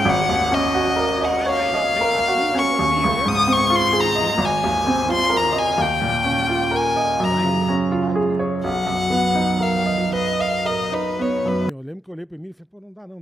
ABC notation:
X:1
M:6/8
L:1/16
Q:3/8=42
K:Ab
V:1 name="Violin"
_g2 e3 g f4 d'2- | d' e' d' c' b2 a3 c' b a | g4 a2 b2 z4 | ^f4 =f2 ^d f d =B _d B |]
V:2 name="Grand piano"
A,,, E,, D _G B e d e B G D E,, | D,, A,, C F A e A,,, E,, C F B e | E,, B,, D F B e _G,, D, D F A d | =B,,, ^F,, =B, ^D ^A ^d =B d A D B, F,, |]